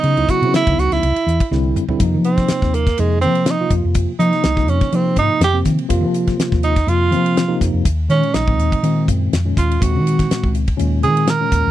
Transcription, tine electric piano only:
0.00 0.12 C#3 medium
0.00 0.12 F#3 medium
0.00 0.12 B3 medium
0.00 0.12 D#4 medium
0.17 0.27 C#3 medium
0.17 0.27 F#3 medium
0.17 0.27 B3 medium
0.17 0.27 E4 medium
0.30 0.40 C#3 medium
0.30 0.41 F#3 medium
0.30 0.41 B3 medium
0.30 0.41 E4 medium
0.44 0.63 C#3 medium
0.44 0.63 F#3 medium
0.44 0.63 B3 medium
0.44 0.63 E4 medium
0.68 1.03 C#3 medium
0.68 1.03 F#3 medium
0.68 1.03 B3 medium
0.68 1.04 D#4 medium
1.52 1.83 D3 medium
1.52 1.83 G3 medium
1.52 1.83 C4 medium
1.52 1.83 E4 loud
1.89 2.00 D3 medium
1.89 2.00 G3 medium
1.89 2.00 C4 medium
1.89 2.00 E4 medium
2.01 2.84 C3 medium
2.01 2.84 F3 medium
2.01 2.84 A#3 medium
2.01 2.84 D#4 loud
2.97 3.18 C3 medium
2.97 3.19 F3 medium
2.97 3.19 A#3 medium
2.97 3.19 D#4 medium
3.23 3.54 C3 medium
3.23 3.54 F3 medium
3.23 3.54 A#3 medium
3.23 3.54 C4 medium
3.60 4.11 C3 medium
3.60 4.11 F3 medium
3.60 4.11 A#3 medium
3.60 4.12 F4 medium
4.19 4.51 C3 medium
4.19 4.51 F3 medium
4.19 4.51 A#3 medium
4.19 4.51 D#4 medium
4.56 4.87 C3 medium
4.56 4.87 F3 medium
4.56 4.87 A#3 medium
4.56 4.87 D#4 medium
4.92 5.44 C3 medium
4.92 5.44 F3 medium
4.92 5.44 A#3 medium
4.92 5.45 D#4 medium
5.53 5.84 C3 medium
5.53 5.84 F3 medium
5.53 5.85 A#3 medium
5.53 5.85 C4 medium
5.89 6.73 C3 loud
5.89 6.73 F3 medium
5.89 6.73 A#3 medium
5.89 6.73 F4 loud
6.87 7.09 C3 medium
6.87 7.09 F3 medium
6.87 7.09 A#3 medium
6.87 7.09 F4 medium
7.11 7.43 C3 medium
7.11 7.43 F3 medium
7.11 7.44 A#3 medium
7.11 7.44 C4 medium
7.48 7.85 C3 medium
7.48 7.85 F3 medium
7.48 7.85 A#3 medium
7.48 7.85 D#4 medium
8.09 8.41 A#2 medium
8.09 8.41 D#3 medium
8.09 8.41 G#3 medium
8.09 8.41 C#4 medium
8.48 8.79 A#2 medium
8.48 8.78 D#3 medium
8.48 8.78 G#3 medium
8.48 8.79 C4 medium
8.83 9.35 A#2 medium
8.83 9.35 D#3 medium
8.83 9.35 G#3 medium
8.83 9.35 C4 medium
9.45 9.75 A#2 medium
9.45 9.76 D#3 medium
9.45 9.76 G#3 medium
9.45 9.76 C#4 medium
9.79 10.63 A#2 medium
9.79 10.64 D#3 medium
9.79 10.63 G#3 medium
9.79 10.64 C4 medium
10.77 10.99 A#2 medium
10.77 10.99 D#3 medium
10.77 10.99 G#3 medium
10.77 10.99 C#4 loud
11.01 11.33 A#2 medium
11.01 11.34 D#3 medium
11.01 11.34 G#3 medium
11.01 11.34 C4 medium
11.40 11.71 A#2 medium
11.40 11.71 D#3 medium
11.40 11.71 G#3 medium
11.40 11.71 C#4 medium

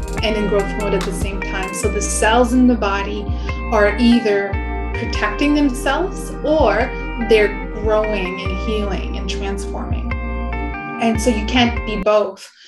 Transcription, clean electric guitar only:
0.18 0.57 A#4 loud
0.59 0.79 G4 medium
0.81 1.00 A4 medium
1.42 1.62 A#4 medium
1.63 1.83 C5 medium
1.83 2.22 D5 medium
3.49 3.88 C5 medium
3.91 4.10 A4 medium
4.12 4.50 G4 medium
4.53 4.92 A4 medium
4.94 5.14 A#4 medium
5.15 5.54 C5 loud
6.81 7.19 A#4 loud
7.21 7.41 G4 medium
7.43 7.62 A4 medium
8.04 8.24 A#4 medium
8.25 8.45 C5 medium
8.45 8.84 D5 medium
10.11 10.50 C5 medium
10.53 10.72 A4 medium
10.74 11.12 G4 medium
11.15 11.54 A4 medium
11.56 11.76 A#4 medium
11.77 12.03 C5 loud

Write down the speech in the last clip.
and in growth mode at the same time. So the cells in the body are either protecting themselves or they're growing and healing and transforming. And so you can't be both.